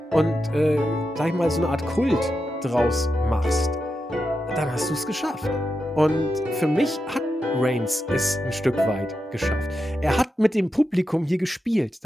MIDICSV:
0, 0, Header, 1, 5, 480
1, 0, Start_track
1, 0, Key_signature, 1, "major"
1, 0, Tempo, 663717
1, 82, Time_signature, 4, 2, 24, 8
1, 7387, End_track
2, 0, Start_track
2, 0, Title_t, "Ukulele"
2, 0, Program_c, 0, 24
2, 0, Note_on_c, 0, 78, 82
2, 80, Note_off_c, 0, 78, 0
2, 83, Note_on_c, 0, 76, 76
2, 109, Note_on_c, 0, 73, 58
2, 1493, Note_off_c, 0, 76, 0
2, 1506, Note_off_c, 0, 73, 0
2, 2007, Note_on_c, 0, 74, 94
2, 2016, Note_on_c, 0, 71, 66
2, 2460, Note_off_c, 0, 71, 0
2, 2487, Note_off_c, 0, 74, 0
2, 2490, Note_on_c, 0, 78, 92
2, 2495, Note_on_c, 0, 74, 71
2, 2940, Note_off_c, 0, 74, 0
2, 2979, Note_off_c, 0, 78, 0
2, 2982, Note_on_c, 0, 76, 88
2, 2988, Note_on_c, 0, 71, 70
2, 3228, Note_off_c, 0, 71, 0
2, 3251, Note_off_c, 0, 76, 0
2, 3258, Note_on_c, 0, 74, 84
2, 3263, Note_on_c, 0, 71, 65
2, 3443, Note_off_c, 0, 71, 0
2, 3461, Note_off_c, 0, 74, 0
2, 3475, Note_on_c, 0, 72, 71
2, 3481, Note_on_c, 0, 69, 55
2, 3913, Note_off_c, 0, 69, 0
2, 3947, Note_on_c, 0, 67, 53
2, 3948, Note_on_c, 0, 71, 61
2, 3953, Note_off_c, 0, 72, 0
2, 5345, Note_off_c, 0, 71, 0
2, 5346, Note_off_c, 0, 67, 0
2, 5857, Note_on_c, 0, 71, 75
2, 5865, Note_on_c, 0, 74, 95
2, 6300, Note_off_c, 0, 71, 0
2, 6340, Note_off_c, 0, 74, 0
2, 6343, Note_on_c, 0, 71, 78
2, 6348, Note_on_c, 0, 76, 83
2, 6783, Note_off_c, 0, 71, 0
2, 6810, Note_on_c, 0, 71, 74
2, 6815, Note_on_c, 0, 74, 95
2, 6827, Note_off_c, 0, 76, 0
2, 7255, Note_off_c, 0, 71, 0
2, 7298, Note_on_c, 0, 67, 64
2, 7301, Note_off_c, 0, 74, 0
2, 7304, Note_on_c, 0, 71, 73
2, 7387, Note_off_c, 0, 67, 0
2, 7387, Note_off_c, 0, 71, 0
2, 7387, End_track
3, 0, Start_track
3, 0, Title_t, "Steel-string acoustic guitar"
3, 0, Program_c, 1, 25
3, 556, Note_on_c, 1, 69, 75
3, 810, Note_off_c, 1, 69, 0
3, 835, Note_on_c, 1, 71, 76
3, 1037, Note_off_c, 1, 71, 0
3, 1040, Note_on_c, 1, 69, 79
3, 1317, Note_off_c, 1, 69, 0
3, 1319, Note_on_c, 1, 71, 92
3, 1517, Note_off_c, 1, 71, 0
3, 1520, Note_on_c, 1, 73, 94
3, 1870, Note_off_c, 1, 73, 0
3, 4400, Note_on_c, 1, 67, 99
3, 4664, Note_off_c, 1, 67, 0
3, 4667, Note_on_c, 1, 66, 88
3, 4883, Note_on_c, 1, 64, 82
3, 4886, Note_off_c, 1, 66, 0
3, 5259, Note_off_c, 1, 64, 0
3, 5259, Note_on_c, 1, 62, 82
3, 5362, Note_off_c, 1, 62, 0
3, 5364, Note_on_c, 1, 62, 71
3, 5814, Note_off_c, 1, 62, 0
3, 7387, End_track
4, 0, Start_track
4, 0, Title_t, "Ukulele"
4, 0, Program_c, 2, 24
4, 0, Note_on_c, 2, 62, 42
4, 0, Note_on_c, 2, 64, 43
4, 0, Note_on_c, 2, 72, 50
4, 76, Note_off_c, 2, 64, 0
4, 79, Note_off_c, 2, 62, 0
4, 81, Note_off_c, 2, 72, 0
4, 82, Note_on_c, 2, 61, 80
4, 84, Note_on_c, 2, 64, 80
4, 84, Note_on_c, 2, 69, 77
4, 90, Note_on_c, 2, 73, 85
4, 340, Note_off_c, 2, 73, 0
4, 345, Note_off_c, 2, 64, 0
4, 346, Note_off_c, 2, 69, 0
4, 349, Note_on_c, 2, 73, 50
4, 351, Note_off_c, 2, 61, 0
4, 353, Note_on_c, 2, 64, 46
4, 360, Note_on_c, 2, 61, 38
4, 553, Note_off_c, 2, 61, 0
4, 555, Note_off_c, 2, 64, 0
4, 557, Note_off_c, 2, 73, 0
4, 559, Note_on_c, 2, 69, 73
4, 562, Note_on_c, 2, 61, 81
4, 564, Note_on_c, 2, 64, 81
4, 565, Note_on_c, 2, 73, 81
4, 824, Note_off_c, 2, 73, 0
4, 831, Note_off_c, 2, 69, 0
4, 832, Note_off_c, 2, 61, 0
4, 832, Note_off_c, 2, 64, 0
4, 832, Note_on_c, 2, 73, 55
4, 841, Note_on_c, 2, 64, 50
4, 845, Note_on_c, 2, 61, 47
4, 1028, Note_off_c, 2, 61, 0
4, 1034, Note_off_c, 2, 64, 0
4, 1034, Note_on_c, 2, 69, 69
4, 1036, Note_on_c, 2, 61, 72
4, 1038, Note_off_c, 2, 73, 0
4, 1043, Note_on_c, 2, 64, 67
4, 1046, Note_on_c, 2, 73, 74
4, 1301, Note_off_c, 2, 73, 0
4, 1308, Note_off_c, 2, 69, 0
4, 1310, Note_off_c, 2, 61, 0
4, 1310, Note_on_c, 2, 73, 52
4, 1311, Note_off_c, 2, 64, 0
4, 1320, Note_on_c, 2, 61, 45
4, 1320, Note_on_c, 2, 64, 54
4, 1506, Note_off_c, 2, 61, 0
4, 1508, Note_on_c, 2, 69, 79
4, 1510, Note_off_c, 2, 64, 0
4, 1514, Note_off_c, 2, 73, 0
4, 1515, Note_on_c, 2, 61, 79
4, 1519, Note_on_c, 2, 64, 92
4, 1523, Note_on_c, 2, 73, 86
4, 1778, Note_off_c, 2, 73, 0
4, 1784, Note_off_c, 2, 64, 0
4, 1786, Note_off_c, 2, 69, 0
4, 1787, Note_on_c, 2, 73, 58
4, 1789, Note_off_c, 2, 61, 0
4, 1793, Note_on_c, 2, 64, 52
4, 1799, Note_on_c, 2, 61, 46
4, 1992, Note_on_c, 2, 69, 72
4, 1994, Note_off_c, 2, 61, 0
4, 1996, Note_off_c, 2, 64, 0
4, 1996, Note_on_c, 2, 62, 76
4, 1999, Note_off_c, 2, 73, 0
4, 1999, Note_on_c, 2, 66, 78
4, 2002, Note_on_c, 2, 71, 82
4, 2258, Note_off_c, 2, 71, 0
4, 2264, Note_off_c, 2, 66, 0
4, 2267, Note_on_c, 2, 71, 51
4, 2268, Note_off_c, 2, 69, 0
4, 2270, Note_off_c, 2, 62, 0
4, 2273, Note_on_c, 2, 66, 43
4, 2279, Note_on_c, 2, 62, 39
4, 2479, Note_off_c, 2, 71, 0
4, 2482, Note_off_c, 2, 62, 0
4, 2482, Note_off_c, 2, 66, 0
4, 2486, Note_on_c, 2, 69, 81
4, 2491, Note_on_c, 2, 62, 78
4, 2497, Note_on_c, 2, 66, 76
4, 2498, Note_on_c, 2, 71, 79
4, 2743, Note_off_c, 2, 71, 0
4, 2750, Note_off_c, 2, 66, 0
4, 2752, Note_on_c, 2, 71, 50
4, 2755, Note_off_c, 2, 69, 0
4, 2757, Note_off_c, 2, 62, 0
4, 2759, Note_on_c, 2, 66, 47
4, 2768, Note_on_c, 2, 62, 43
4, 2959, Note_off_c, 2, 62, 0
4, 2961, Note_on_c, 2, 69, 61
4, 2962, Note_off_c, 2, 71, 0
4, 2965, Note_off_c, 2, 66, 0
4, 2968, Note_on_c, 2, 62, 66
4, 2975, Note_on_c, 2, 66, 69
4, 2978, Note_on_c, 2, 71, 65
4, 3224, Note_off_c, 2, 71, 0
4, 3232, Note_off_c, 2, 66, 0
4, 3233, Note_off_c, 2, 69, 0
4, 3233, Note_on_c, 2, 71, 48
4, 3236, Note_off_c, 2, 62, 0
4, 3240, Note_on_c, 2, 66, 45
4, 3247, Note_on_c, 2, 62, 37
4, 3433, Note_off_c, 2, 71, 0
4, 3434, Note_off_c, 2, 62, 0
4, 3434, Note_off_c, 2, 66, 0
4, 3436, Note_on_c, 2, 69, 66
4, 3442, Note_on_c, 2, 62, 78
4, 3443, Note_on_c, 2, 66, 78
4, 3710, Note_off_c, 2, 69, 0
4, 3713, Note_off_c, 2, 62, 0
4, 3713, Note_off_c, 2, 66, 0
4, 3724, Note_on_c, 2, 66, 47
4, 3734, Note_on_c, 2, 62, 40
4, 3920, Note_off_c, 2, 62, 0
4, 3924, Note_off_c, 2, 66, 0
4, 3925, Note_on_c, 2, 67, 67
4, 3927, Note_on_c, 2, 64, 76
4, 3929, Note_on_c, 2, 62, 70
4, 3931, Note_on_c, 2, 71, 73
4, 4185, Note_off_c, 2, 71, 0
4, 4194, Note_on_c, 2, 71, 47
4, 4195, Note_off_c, 2, 67, 0
4, 4196, Note_off_c, 2, 64, 0
4, 4197, Note_off_c, 2, 62, 0
4, 4205, Note_on_c, 2, 64, 44
4, 4209, Note_on_c, 2, 62, 41
4, 4391, Note_off_c, 2, 62, 0
4, 4397, Note_on_c, 2, 67, 76
4, 4399, Note_off_c, 2, 71, 0
4, 4400, Note_off_c, 2, 64, 0
4, 4400, Note_on_c, 2, 62, 76
4, 4408, Note_on_c, 2, 71, 83
4, 4409, Note_on_c, 2, 64, 75
4, 4662, Note_off_c, 2, 71, 0
4, 4670, Note_on_c, 2, 71, 55
4, 4671, Note_off_c, 2, 67, 0
4, 4672, Note_off_c, 2, 62, 0
4, 4672, Note_off_c, 2, 64, 0
4, 4681, Note_on_c, 2, 64, 48
4, 4689, Note_on_c, 2, 62, 47
4, 4881, Note_off_c, 2, 71, 0
4, 4882, Note_off_c, 2, 62, 0
4, 4883, Note_on_c, 2, 67, 60
4, 4886, Note_off_c, 2, 64, 0
4, 4891, Note_on_c, 2, 62, 63
4, 4894, Note_on_c, 2, 64, 62
4, 4897, Note_on_c, 2, 71, 67
4, 5145, Note_off_c, 2, 71, 0
4, 5151, Note_off_c, 2, 64, 0
4, 5154, Note_off_c, 2, 67, 0
4, 5154, Note_on_c, 2, 71, 51
4, 5157, Note_off_c, 2, 62, 0
4, 5160, Note_on_c, 2, 64, 49
4, 5170, Note_on_c, 2, 62, 42
4, 5362, Note_off_c, 2, 62, 0
4, 5362, Note_off_c, 2, 64, 0
4, 5363, Note_off_c, 2, 71, 0
4, 5365, Note_on_c, 2, 67, 79
4, 5370, Note_on_c, 2, 62, 78
4, 5370, Note_on_c, 2, 64, 82
4, 5375, Note_on_c, 2, 71, 77
4, 5623, Note_off_c, 2, 71, 0
4, 5629, Note_off_c, 2, 64, 0
4, 5632, Note_on_c, 2, 71, 51
4, 5634, Note_off_c, 2, 67, 0
4, 5637, Note_off_c, 2, 62, 0
4, 5637, Note_on_c, 2, 64, 47
4, 5644, Note_on_c, 2, 62, 40
4, 5831, Note_off_c, 2, 71, 0
4, 5836, Note_off_c, 2, 62, 0
4, 5840, Note_on_c, 2, 71, 78
4, 5844, Note_off_c, 2, 64, 0
4, 5844, Note_on_c, 2, 62, 74
4, 5847, Note_on_c, 2, 67, 73
4, 5851, Note_on_c, 2, 74, 85
4, 6102, Note_off_c, 2, 74, 0
4, 6111, Note_off_c, 2, 71, 0
4, 6111, Note_on_c, 2, 74, 52
4, 6114, Note_off_c, 2, 62, 0
4, 6115, Note_off_c, 2, 67, 0
4, 6125, Note_on_c, 2, 67, 50
4, 6128, Note_on_c, 2, 62, 43
4, 6309, Note_off_c, 2, 62, 0
4, 6312, Note_off_c, 2, 67, 0
4, 6313, Note_on_c, 2, 71, 72
4, 6317, Note_off_c, 2, 74, 0
4, 6318, Note_on_c, 2, 62, 81
4, 6321, Note_on_c, 2, 67, 77
4, 6325, Note_on_c, 2, 74, 84
4, 6584, Note_off_c, 2, 74, 0
4, 6587, Note_off_c, 2, 71, 0
4, 6590, Note_off_c, 2, 62, 0
4, 6592, Note_off_c, 2, 67, 0
4, 6593, Note_on_c, 2, 74, 55
4, 6605, Note_on_c, 2, 67, 48
4, 6610, Note_on_c, 2, 62, 43
4, 6800, Note_off_c, 2, 62, 0
4, 6801, Note_off_c, 2, 74, 0
4, 6804, Note_off_c, 2, 67, 0
4, 6804, Note_on_c, 2, 71, 61
4, 6809, Note_on_c, 2, 62, 60
4, 6812, Note_on_c, 2, 67, 67
4, 6819, Note_on_c, 2, 74, 61
4, 7065, Note_off_c, 2, 74, 0
4, 7069, Note_off_c, 2, 67, 0
4, 7073, Note_off_c, 2, 71, 0
4, 7074, Note_on_c, 2, 74, 60
4, 7075, Note_off_c, 2, 62, 0
4, 7078, Note_on_c, 2, 67, 49
4, 7090, Note_on_c, 2, 62, 42
4, 7272, Note_off_c, 2, 62, 0
4, 7276, Note_off_c, 2, 67, 0
4, 7277, Note_off_c, 2, 74, 0
4, 7278, Note_on_c, 2, 71, 69
4, 7281, Note_on_c, 2, 62, 68
4, 7285, Note_on_c, 2, 67, 81
4, 7286, Note_on_c, 2, 74, 78
4, 7387, Note_off_c, 2, 62, 0
4, 7387, Note_off_c, 2, 67, 0
4, 7387, Note_off_c, 2, 71, 0
4, 7387, Note_off_c, 2, 74, 0
4, 7387, End_track
5, 0, Start_track
5, 0, Title_t, "Upright bass"
5, 0, Program_c, 3, 32
5, 86, Note_on_c, 3, 33, 96
5, 709, Note_off_c, 3, 33, 0
5, 1049, Note_on_c, 3, 40, 85
5, 1671, Note_off_c, 3, 40, 0
5, 2005, Note_on_c, 3, 38, 93
5, 2628, Note_off_c, 3, 38, 0
5, 2962, Note_on_c, 3, 33, 85
5, 3586, Note_off_c, 3, 33, 0
5, 3918, Note_on_c, 3, 31, 93
5, 4544, Note_off_c, 3, 31, 0
5, 5845, Note_on_c, 3, 31, 102
5, 6467, Note_off_c, 3, 31, 0
5, 6803, Note_on_c, 3, 38, 88
5, 7387, Note_off_c, 3, 38, 0
5, 7387, End_track
0, 0, End_of_file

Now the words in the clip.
und, äh, sag ich mal, so eine Art Kult draus machst, dann hast du es geschafft. Und für mich hat Reigns es ein Stück weit geschafft. Er hat mit dem Publikum hier gespielt.